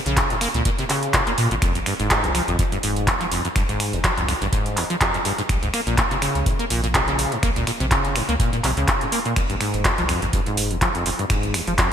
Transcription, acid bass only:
0.06 0.32 C#3 medium
0.30 0.36 G#2 medium
0.41 0.48 A#3 medium
0.54 0.64 A#2 medium
0.65 0.70 A#2 medium
0.79 0.85 C3 medium
0.90 1.15 C#3 medium
1.14 1.21 G#2 medium
1.27 1.33 A#3 medium
1.38 1.49 A#2 medium
1.51 1.55 A#2 medium
1.62 1.73 F2 medium
1.75 1.79 F2 medium
1.86 1.94 G2 medium
2.00 2.25 G#2 medium
2.24 2.30 D#2 medium
2.35 2.42 F3 medium
2.48 2.57 F2 medium
2.72 2.78 G2 medium
2.83 3.09 G#2 medium
3.07 3.15 D#2 medium
3.21 3.27 F3 medium
3.32 3.42 F2 medium
3.45 3.48 F2 medium
3.56 3.63 G2 medium
3.69 3.94 G#2 medium
3.93 3.99 D#2 medium
4.04 4.11 F3 medium
4.17 4.26 F2 medium
4.28 4.33 F2 medium
4.42 4.48 G2 medium
4.52 4.78 G#2 medium
4.77 4.84 D#2 medium
4.90 4.96 F3 medium
5.01 5.12 F2 medium
5.14 5.18 F2 medium
5.25 5.32 G2 medium
5.38 5.42 G#2 medium
5.63 5.69 G#2 medium
5.74 5.81 A#3 medium
5.87 5.96 A#2 medium
5.98 6.02 A#2 medium
6.11 6.17 C3 medium
6.22 6.48 C#3 medium
6.46 6.53 G#2 medium
6.59 6.65 A#3 medium
6.70 6.81 A#2 medium
6.83 6.87 A#2 medium
6.94 7.02 C3 medium
7.08 7.33 C#3 medium
7.32 7.38 G#2 medium
7.43 7.50 A#3 medium
7.56 7.65 A#2 medium
7.67 7.71 A#2 medium
7.80 7.86 C3 medium
7.91 8.17 C#3 medium
8.15 8.23 G#2 medium
8.29 8.35 A#3 medium
8.40 8.50 A#2 medium
8.53 8.56 A#2 medium
8.64 8.71 C3 medium
8.77 9.03 C#3 medium
9.01 9.07 G#2 medium
9.12 9.19 A#3 medium
9.25 9.34 A#2 medium
9.36 9.41 F2 medium
9.50 9.56 G2 medium
9.61 9.86 G#2 medium
9.85 9.92 D#2 medium
9.98 10.04 F3 medium
10.09 10.20 F2 medium
10.22 10.26 F2 medium
10.33 10.40 G2 medium
10.46 10.72 G#2 medium
10.71 10.77 D#2 medium
10.82 10.89 F3 medium
10.95 11.04 F2 medium
11.06 11.10 F2 medium
11.19 11.25 G2 medium
11.30 11.56 G#2 medium
11.54 11.62 D#2 medium
11.68 11.73 F3 medium
11.79 11.89 F2 medium

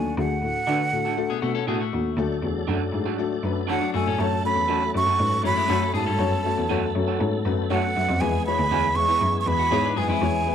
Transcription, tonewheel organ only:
2.18 4.17 F#3 medium
2.18 4.17 D4 medium
2.18 4.17 A4 medium
4.18 8.17 F#3 medium
4.18 8.17 A3 medium
4.18 6.18 C#4 medium
4.18 8.17 A4 medium
6.18 10.18 B3 medium
8.19 10.55 E3 medium
8.19 10.55 G#3 medium
8.19 10.55 G#4 medium
10.22 10.55 C#4 medium

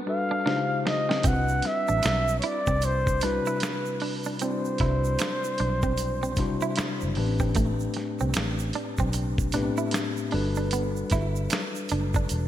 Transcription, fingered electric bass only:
1.25 1.60 C2 loud
1.90 2.02 A1 medium
2.05 2.39 B1 medium
2.68 3.38 C2 medium
4.81 5.15 C2 loud
5.60 6.59 B1 medium
6.79 muted fingered electric bass stroke soft
7.03 7.16 F#1 medium
7.18 7.87 A1 loud
8.21 8.34 C2 medium
8.37 8.71 A1 medium
9.00 9.69 B1 medium
10.34 11.03 G1 loud
11.13 11.47 G1 loud
11.92 12.26 F#1 medium
12.31 12.48 E1 medium

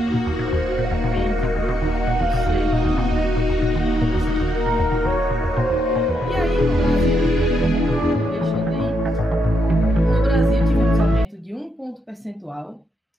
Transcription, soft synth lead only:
0.39 0.86 C5 medium
0.84 0.93 F#5 medium
0.91 1.44 F5 loud
1.43 1.94 D#5 loud
1.95 2.22 F#5 loud
2.21 2.74 F5 loud
2.72 3.76 D#5 medium
4.53 5.07 A#4 loud
5.05 5.58 C#5 loud
5.57 6.10 C5 loud
6.09 7.64 B4 loud
7.89 8.13 D5 medium
9.18 9.70 D#5 loud
9.96 10.23 B4 medium
10.22 10.73 C#5 loud
10.74 11.01 C#5 loud
10.99 11.25 E5 loud

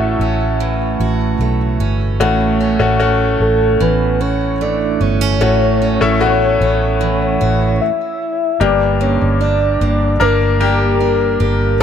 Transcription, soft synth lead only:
0.00 1.38 E5 loud
3.42 3.83 A4 medium
3.82 4.22 B4 medium
4.21 4.63 C#5 medium
4.62 5.03 D5 loud
5.01 7.81 C#5 loud
7.81 8.62 E5 loud
8.61 9.03 D5 medium
9.01 9.42 C#5 medium
9.41 10.22 D5 loud
10.21 11.41 A#4 medium
11.41 11.82 A#4 medium

